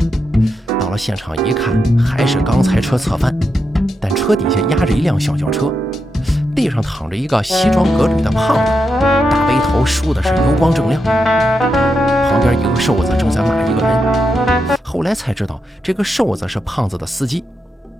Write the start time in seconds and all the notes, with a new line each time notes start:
0.00 E3, closed hi-hat
0.13 D3, closed hi-hat
0.34 A2
0.47 closed hi-hat
0.68 G3 B3 D4 E4 F#4, closed hi-hat
0.81 closed hi-hat
1.16 closed hi-hat
1.37 A#3 C4 C#4 F4 G4, closed hi-hat
1.51 closed hi-hat
1.71 A2
1.85 A#2, closed hi-hat
2.05 C3, closed hi-hat
2.18 C#3 A3 C#4 D4 E4 F#4, closed hi-hat
2.39 E3
2.52 F#3, closed hi-hat
2.73 D3
2.87 C#3, closed hi-hat
3.07 D3
3.20 E3, closed hi-hat
3.41 C#3, closed hi-hat
3.55 D3, closed hi-hat
3.75 G3
3.89 closed hi-hat
4.10 A3 C4 C#4 F4 G4, closed hi-hat
4.23 closed hi-hat
4.44 A3 C4 C#4 F4 A4
4.57 closed hi-hat
4.77 C3, closed hi-hat
4.90 D3, closed hi-hat
5.25 closed hi-hat
5.46 A3 B3 D4 D#4 G4
5.59 closed hi-hat
5.93 closed hi-hat
6.14 C3, closed hi-hat
6.27 D3, closed hi-hat
6.61 closed hi-hat
6.83 closed hi-hat
6.95 closed hi-hat
7.29 closed hi-hat
7.50 F#3
7.63 D2, ride
7.84 E3, snare, ride
7.97 hi-hat pedal
8.18 ride
8.31 A1 A3, ride
8.53 A3, snare
8.66 C#2, hi-hat pedal, ride
8.88 B3, ride
9.00 F#1 A#3 C#4 D4 E4 C#5, ride
9.22 D4, kick
9.35 hi-hat pedal, ride
9.46 snare
9.56 muted upright bass stroke, snare, ride
9.68 C#2, ride
10.03 hi-hat pedal, ride
10.25 F#3
10.37 B1 A3 C#4 D4 F#4, ride
10.58 E3, kick, ride
10.71 hi-hat pedal
10.93 ride
11.04 F#1 A3, ride
11.25 A3
11.38 B1, hi-hat pedal, ride
11.60 G3 B3 D4 E4, ride
11.73 E1 C#4, ride
11.96 C#4
12.08 hi-hat pedal, ride
12.29 G3 C#4 F4 C5, muted upright bass stroke, ride
12.42 D#2, ride
12.63 G3 C4 C#4 F4
12.76 hi-hat pedal, ride
12.97 D#2 F#3, ride
13.10 D2, ride
13.25 D3
13.32 E3, kick, ride
13.45 hi-hat pedal
13.66 A3 C#4 D4 F#4, ride
13.79 B1 A3, ride
14.01 A3 C#4 D4 F#4
14.14 hi-hat pedal, ride
14.34 B2 B3, ride
14.47 E2 D3 G3 B3 F#4, ride
14.69 C#4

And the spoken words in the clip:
到了现场一看，还是刚才车侧翻，但车底下压着一辆小轿车，地上躺着一个西装革履的胖子，大背头梳的是油光锃亮。旁边一个瘦子正在骂一个人，后来才知道这个瘦子是胖子的司机。